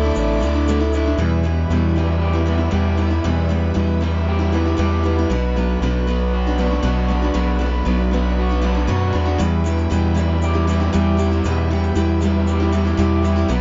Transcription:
Already playing: D2 D3 A3 D4 E4 A4 D5 E5 D6
0.03 A3 D4 E4
0.15 A1 D4, shaker
0.40 D2 D3 A3 D4 E4, shaker
0.54 A3 D4 E4
0.68 D3 A3 D4 E4, shaker
0.80 A3 D4 E4
0.93 D3 A3 D4 E4, shaker
1.06 A3 D4 E4
1.18 E2 B2 E3 G3 B3 E4 G4 B4 E5 B5
1.44 B2 E3 G3 B3 E4
1.70 E2 B2 E3 G3 B3 E4
1.96 E3 G3 B3 E4
2.22 G4
2.33 E3 G3 B3 E4
2.46 E3 G3 B3 E4
2.58 E3 G3 B3 E4
2.71 E2 B2 E3 G3 B3 E4 G4
2.97 E3 G3 B3 E4
3.10 E3 G3 B3 E4
3.24 E2 B2 E3 G3 B3 E4
3.49 B2 E3 G3 B3 E4
3.74 E2 B2 E3 G3 B3 E4
4.01 E3 G3 B3 E4
4.28 G4
4.39 E3 G3 B3 E4
4.52 E3 G3 B3 E4
4.65 E3 G3 B3 E4
4.77 E2 B2 E3 G3 B3 E4 G4
5.03 E3 G3 B3 E4
5.18 E3 G3 B3 E4
5.30 B1 B2 F#3 B3 D4 F#4 D5
5.56 F#3 B3 D4 F#4
5.81 B1 B2 F#3 B3 D4 F#4
6.07 F#3 B3 D4 F#4
6.34 F#4
6.47 B3 D4 F#4
6.58 F#3 B3 D4 F#4
6.70 B3 D4 F#4
6.83 B1 B2 F#3 B3 D4 F#4
7.08 F#3 B3 D4 F#4
7.22 B3 D4 F#4
7.34 B1 B2 F#3 B3 D4 F#4
7.59 F#3 B3 D4 F#4
7.85 B1 B2 F#3 B3 D4 F#4
8.11 F#3 B3 D4 F#4
8.38 F#4
8.49 B3 D4 F#4
8.62 F#3 B3 D4 F#4
8.75 B3 D4 F#4
8.87 F#2 B2 F#3 B3 D4 F#4
9.13 E2 F#3 B3 D4 F#4
9.25 B3 D4 F#4
9.38 E2 B2 E3 G3 E4 G4 E5, shaker
9.64 B2 E3 G3 E4 G4, shaker
9.79 shaker
9.90 E2 B2 E3 G3 E4 G4, shaker
10.14 E3 G3 E4 G4, shaker
10.42 G4, shaker
10.54 E3 G3 E4 G4
10.67 E3 G3 E4 G4, shaker
10.80 E3 G3 E4 G4, shaker
10.93 E2 B2 E3 G3 E4 G4, shaker
11.17 E3 G3 E4 G4, shaker
11.31 E3 G3 E4 G4, shaker
11.44 E2 B2 E3 G3 E4 G4, shaker
11.70 B2 E3 G3 E4 G4
11.83 shaker
11.95 E2 B2 E3 G3 E4 G4, shaker
12.21 E3 G3 E4 G4, shaker
12.47 G4, shaker
12.60 E3 G3 E4 G4
12.72 E3 G3 E4 G4, shaker
12.85 E3 G3 E4 G4, shaker
12.97 E2 B2 E3 G3 E4 G4, shaker
13.23 E3 G3 E4 G4, shaker
13.36 E3 G3 E4 G4, shaker
13.48 B1 B2 F#3 B3 D4 F#4 B4 D5 B5, shaker

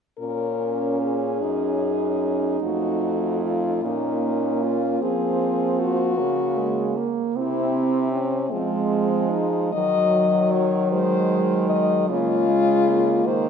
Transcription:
0.18 A#2 C#4 A#4
0.22 C#4
1.02 G#4
1.42 F#2 C#4 D#4
2.61 F2 A3 F#4
3.42 F4
3.82 A#2 A#3 C#4 D#4
4.64 F4
5.01 F3 C4 G#4
5.80 F#4
6.17 C#3 A#3
6.57 G#3
6.96 A#3
7.36 C3 C4 E4
8.12 C#4
8.50 F3 G#3 C4
9.30 D#4
9.72 D#3 F#3 D#5
10.51 C#5
10.91 G#3 C5
11.69 D#5
12.09 C#3 G#3 A#3 F4
12.49 G#3
12.88 A#3
13.26 D#3 C5

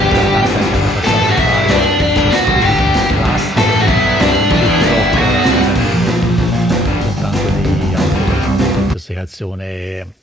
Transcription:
Already playing: G1 G2 D3 G3 G4 G5
0.11 G1 G2 D3 G3, kick, snare
0.26 G1 G2 D3 G3
0.43 G1 G2 D3 G3, snare
0.58 G1 G2 D3 G3, snare
0.73 G1 G2 D3 G3, kick, crash
0.90 muted picked electric bass stroke, muted overdriven electric guitar stroke, crash
1.04 A1 A2 E3 A3 A4 A5, snare, crash
1.22 crash
1.29 F#4 F#5
1.37 B1 B2 F#3 B3 E4 E5, kick, crash
1.54 crash
1.68 C2 C3 G3 C4 D4 D5, snare, crash
1.84 crash
2.00 D4 D5, kick, crash
2.15 G1 G2 D3 G3, kick, crash
2.31 F#4 F#5, muted overdriven electric guitar stroke, snare, crash
2.47 C2 C3 G3 C4, kick, crash
2.61 G1 G4 G5, crash
2.66 G2 D3
2.78 D2 D3 A3 D4, kick, crash
2.94 G1 G2 D3, snare, crash
3.10 G1 G2 D3 G3, kick, crash
3.25 G1 G2 D3 G3, kick, crash
3.40 muted distorted electric guitar stroke, muted overdriven electric guitar stroke, crash
3.56 A1 A2 E3 A3 A4 A5, snare, crash
3.72 crash
3.81 F#4 F#5
3.86 B1 B2 F#3 B3 E4 E5, kick, crash
4.04 crash
4.19 C2 C3 G3 C4 D4 D5, snare, crash
4.35 crash
4.50 A1 A2 E3 A3 D4 D5, kick, crash
4.66 E2 E3 B3 E4, crash
4.80 G1 G2 D3 G3, snare, crash
4.85 E4 E5
4.97 crash
5.13 B1 B2 F#3 B3, kick, crash
5.17 F#4 F#5
5.29 crash
5.44 C2 C3 G3 C4, snare, crash
5.61 snare
5.75 A#1 A#2 F3 A#3, kick, crash
5.91 A#1 A#2 F3, open hi-hat
6.06 A#1 A#2 F3, snare, open hi-hat
6.22 A#1 A#2 F3, kick, open hi-hat
6.38 A#1 A#2 F3, kick, open hi-hat
6.52 A#2 F3, open hi-hat
6.69 F1 A#2 F3, snare, open hi-hat
6.86 G1 G2 D3 G3, kick, open hi-hat
7.01 G1 G2 D3, open hi-hat
7.16 G1 G2 D3, open hi-hat
7.32 G1, snare, open hi-hat
7.36 G2 D3
7.48 G1 G2 D3, kick, open hi-hat
7.65 F2 G2 D3, kick, open hi-hat
7.79 F1 G2 D3, open hi-hat
7.94 F2 G2, snare, open hi-hat
7.99 D3
8.12 G2 D3 G3, kick, open hi-hat
8.27 C2 C3 G3 C4, kick, open hi-hat
8.43 C2 C3 G3, open hi-hat
8.58 C2 C3 G3, snare, open hi-hat
8.75 C2 C3 G3, kick, open hi-hat
8.90 C2 C3 G3, kick, open hi-hat

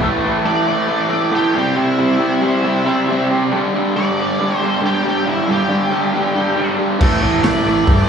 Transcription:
0.01 A2 E3 A3
0.24 A2 E3 A3
0.45 A2 E3 A3 D5
0.66 A2 E3 A3
0.87 A2 E3 A3
1.09 A2 E3 A3
1.32 A2 E3 A3 G4
1.54 C3 G3 C4 G4
1.75 C3 G3 C4 E4
1.98 C3 G3 C4 E4
2.19 C3 G3 C4
2.42 C3 G3 C4
2.64 C3 G3 C4
2.86 C3 G3 C4
3.09 C3 G3 C4
3.30 C3 G3 C4
3.52 G2 D3 G3
3.74 G2 D3 G3
3.96 G2 D3 G3 D5
4.19 G2 D3 G3
4.39 G2 D3 G3
4.57 G2 C5
4.62 D3 G3
4.82 G2 D3 G3 G4
5.04 G2 D3 G3
5.09 G4
5.26 G2 D3 G3 E4
5.47 G2 D3 G3 G4
5.69 G2 D3 G3
5.91 G2 D3 G3
6.13 G2 D3 G3
6.35 G2 D3 G3
6.56 G2 D3 G3
6.77 G2 D3 G3
6.99 A1 A2 E3 A3, kick, crash
7.21 A1 A2 E3 A3
7.43 A1 A2 E3 A3 D5, snare, open hi-hat
7.63 A1 A2 E3 A3
7.86 G2 A2 E3 A3, kick, open hi-hat

